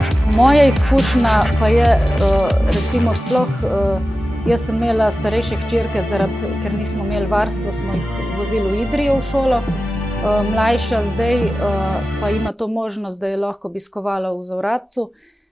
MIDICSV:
0, 0, Header, 1, 7, 480
1, 0, Start_track
1, 0, Key_signature, -1, "minor"
1, 0, Tempo, 434783
1, 121, Time_signature, 4, 2, 24, 8
1, 13780, End_track
2, 0, Start_track
2, 0, Title_t, "String section"
2, 0, Program_c, 0, 48
2, 0, Note_on_c, 0, 62, 77
2, 0, Note_on_c, 0, 69, 78
2, 0, Note_on_c, 0, 76, 79
2, 988, Note_on_c, 0, 74, 84
2, 1012, Note_off_c, 0, 76, 0
2, 3947, Note_off_c, 0, 62, 0
2, 3960, Note_on_c, 0, 62, 73
2, 3961, Note_off_c, 0, 69, 0
2, 3986, Note_off_c, 0, 74, 0
2, 4536, Note_on_c, 0, 69, 75
2, 5158, Note_on_c, 0, 76, 74
2, 7801, Note_on_c, 0, 70, 74
2, 7802, Note_off_c, 0, 69, 0
2, 7802, Note_off_c, 0, 76, 0
2, 8400, Note_on_c, 0, 77, 80
2, 8569, Note_off_c, 0, 62, 0
2, 8667, Note_on_c, 0, 84, 72
2, 9720, Note_on_c, 0, 67, 80
2, 9721, Note_off_c, 0, 70, 0
2, 9722, Note_off_c, 0, 84, 0
2, 10305, Note_on_c, 0, 74, 82
2, 10490, Note_off_c, 0, 77, 0
2, 10501, Note_on_c, 0, 81, 76
2, 11639, Note_on_c, 0, 62, 83
2, 12082, Note_on_c, 0, 76, 81
2, 12240, Note_on_c, 0, 69, 63
2, 12785, Note_off_c, 0, 74, 0
2, 13024, Note_off_c, 0, 81, 0
2, 13103, Note_off_c, 0, 67, 0
2, 13780, Note_off_c, 0, 62, 0
2, 13780, Note_off_c, 0, 69, 0
2, 13780, Note_off_c, 0, 76, 0
2, 13780, End_track
3, 0, Start_track
3, 0, Title_t, "Ambient pad"
3, 0, Program_c, 1, 92
3, 0, Note_on_c, 1, 50, 86
3, 0, Note_on_c, 1, 57, 78
3, 0, Note_on_c, 1, 67, 90
3, 3918, Note_off_c, 1, 50, 0
3, 3918, Note_off_c, 1, 57, 0
3, 3942, Note_off_c, 1, 67, 0
3, 3961, Note_on_c, 1, 57, 69
3, 3962, Note_on_c, 1, 50, 79
3, 3962, Note_on_c, 1, 65, 86
3, 7763, Note_off_c, 1, 57, 0
3, 7764, Note_off_c, 1, 50, 0
3, 7801, Note_on_c, 1, 58, 82
3, 7802, Note_on_c, 1, 74, 84
3, 9678, Note_off_c, 1, 65, 0
3, 9702, Note_off_c, 1, 58, 0
3, 9703, Note_off_c, 1, 74, 0
3, 9722, Note_on_c, 1, 71, 88
3, 9723, Note_on_c, 1, 55, 82
3, 9723, Note_on_c, 1, 62, 70
3, 11623, Note_off_c, 1, 55, 0
3, 11623, Note_off_c, 1, 62, 0
3, 11623, Note_off_c, 1, 71, 0
3, 11643, Note_on_c, 1, 50, 83
3, 11643, Note_on_c, 1, 57, 76
3, 11643, Note_on_c, 1, 65, 85
3, 13780, Note_off_c, 1, 50, 0
3, 13780, Note_off_c, 1, 57, 0
3, 13780, Note_off_c, 1, 65, 0
3, 13780, End_track
4, 0, Start_track
4, 0, Title_t, "Wobble bass"
4, 0, Program_c, 2, 39
4, 122, Note_on_c, 2, 38, 95
4, 583, Note_off_c, 2, 38, 0
4, 602, Note_on_c, 2, 38, 96
4, 823, Note_off_c, 2, 38, 0
4, 1682, Note_on_c, 2, 38, 100
4, 2623, Note_off_c, 2, 38, 0
4, 2882, Note_on_c, 2, 38, 98
4, 3223, Note_off_c, 2, 38, 0
4, 3242, Note_on_c, 2, 41, 99
4, 3482, Note_off_c, 2, 41, 0
4, 3962, Note_on_c, 2, 38, 82
4, 7778, Note_off_c, 2, 38, 0
4, 7803, Note_on_c, 2, 34, 85
4, 9698, Note_off_c, 2, 34, 0
4, 9723, Note_on_c, 2, 31, 83
4, 11618, Note_off_c, 2, 31, 0
4, 11642, Note_on_c, 2, 38, 82
4, 13780, Note_off_c, 2, 38, 0
4, 13780, End_track
5, 0, Start_track
5, 0, Title_t, "Wobble bass"
5, 0, Program_c, 3, 39
5, 1, Note_on_c, 3, 41, 96
5, 102, Note_off_c, 3, 41, 0
5, 842, Note_on_c, 3, 36, 101
5, 1543, Note_off_c, 3, 36, 0
5, 1561, Note_on_c, 3, 38, 101
5, 1663, Note_off_c, 3, 38, 0
5, 13780, End_track
6, 0, Start_track
6, 0, Title_t, "Impact"
6, 0, Program_c, 4, 103
6, 3962, Note_on_c, 4, 60, 69
6, 5882, Note_off_c, 4, 60, 0
6, 13780, End_track
7, 0, Start_track
7, 0, Title_t, "Drums"
7, 122, Note_on_c, 9, 36, 110
7, 122, Note_on_c, 9, 42, 81
7, 232, Note_off_c, 9, 36, 0
7, 233, Note_off_c, 9, 42, 0
7, 362, Note_on_c, 9, 42, 54
7, 473, Note_off_c, 9, 42, 0
7, 602, Note_on_c, 9, 42, 79
7, 713, Note_off_c, 9, 42, 0
7, 723, Note_on_c, 9, 42, 37
7, 833, Note_off_c, 9, 42, 0
7, 842, Note_on_c, 9, 36, 106
7, 842, Note_on_c, 9, 42, 52
7, 952, Note_off_c, 9, 36, 0
7, 952, Note_off_c, 9, 42, 0
7, 1082, Note_on_c, 9, 38, 117
7, 1082, Note_on_c, 9, 42, 78
7, 1192, Note_off_c, 9, 38, 0
7, 1192, Note_off_c, 9, 42, 0
7, 1321, Note_on_c, 9, 42, 56
7, 1321, Note_on_c, 9, 82, 88
7, 1432, Note_off_c, 9, 42, 0
7, 1432, Note_off_c, 9, 82, 0
7, 1561, Note_on_c, 9, 42, 82
7, 1672, Note_off_c, 9, 42, 0
7, 1682, Note_on_c, 9, 42, 38
7, 1792, Note_off_c, 9, 42, 0
7, 2041, Note_on_c, 9, 42, 79
7, 2042, Note_on_c, 9, 36, 112
7, 2152, Note_off_c, 9, 36, 0
7, 2152, Note_off_c, 9, 42, 0
7, 2281, Note_on_c, 9, 42, 55
7, 2391, Note_off_c, 9, 42, 0
7, 2401, Note_on_c, 9, 38, 37
7, 2402, Note_on_c, 9, 36, 59
7, 2512, Note_off_c, 9, 36, 0
7, 2512, Note_off_c, 9, 38, 0
7, 2521, Note_on_c, 9, 42, 81
7, 2632, Note_off_c, 9, 42, 0
7, 2642, Note_on_c, 9, 42, 39
7, 2752, Note_off_c, 9, 42, 0
7, 2761, Note_on_c, 9, 42, 53
7, 2761, Note_on_c, 9, 82, 55
7, 2762, Note_on_c, 9, 36, 109
7, 2872, Note_off_c, 9, 36, 0
7, 2872, Note_off_c, 9, 42, 0
7, 2872, Note_off_c, 9, 82, 0
7, 3002, Note_on_c, 9, 38, 115
7, 3002, Note_on_c, 9, 42, 80
7, 3113, Note_off_c, 9, 38, 0
7, 3113, Note_off_c, 9, 42, 0
7, 3242, Note_on_c, 9, 42, 58
7, 3352, Note_off_c, 9, 42, 0
7, 3482, Note_on_c, 9, 42, 84
7, 3592, Note_off_c, 9, 42, 0
7, 3603, Note_on_c, 9, 38, 35
7, 3603, Note_on_c, 9, 42, 39
7, 3713, Note_off_c, 9, 38, 0
7, 3713, Note_off_c, 9, 42, 0
7, 3722, Note_on_c, 9, 48, 63
7, 3833, Note_off_c, 9, 48, 0
7, 3842, Note_on_c, 9, 47, 74
7, 3953, Note_off_c, 9, 47, 0
7, 3962, Note_on_c, 9, 42, 74
7, 4072, Note_off_c, 9, 42, 0
7, 4202, Note_on_c, 9, 42, 49
7, 4312, Note_off_c, 9, 42, 0
7, 4442, Note_on_c, 9, 42, 74
7, 4552, Note_off_c, 9, 42, 0
7, 4562, Note_on_c, 9, 42, 35
7, 4672, Note_off_c, 9, 42, 0
7, 4682, Note_on_c, 9, 42, 48
7, 4792, Note_off_c, 9, 42, 0
7, 4922, Note_on_c, 9, 38, 108
7, 4922, Note_on_c, 9, 42, 77
7, 5033, Note_off_c, 9, 38, 0
7, 5033, Note_off_c, 9, 42, 0
7, 5162, Note_on_c, 9, 82, 79
7, 5273, Note_off_c, 9, 82, 0
7, 6842, Note_on_c, 9, 38, 113
7, 6952, Note_off_c, 9, 38, 0
7, 7442, Note_on_c, 9, 38, 36
7, 7552, Note_off_c, 9, 38, 0
7, 8762, Note_on_c, 9, 38, 109
7, 8873, Note_off_c, 9, 38, 0
7, 10083, Note_on_c, 9, 38, 34
7, 10193, Note_off_c, 9, 38, 0
7, 10682, Note_on_c, 9, 38, 114
7, 10793, Note_off_c, 9, 38, 0
7, 11283, Note_on_c, 9, 38, 35
7, 11393, Note_off_c, 9, 38, 0
7, 12602, Note_on_c, 9, 38, 112
7, 12713, Note_off_c, 9, 38, 0
7, 13780, End_track
0, 0, End_of_file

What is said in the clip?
moja izkušnja pa je, uh, recimo, sploh. Uh, Jaz sem imela starejše hčerke, zaradi, ker nismo imeli varstva, smo jih vozili v Idrijo v šolo. Uh, mlajša zdaj uh, pa ima to možnost, da je lahko obiskovala v Zavratcu.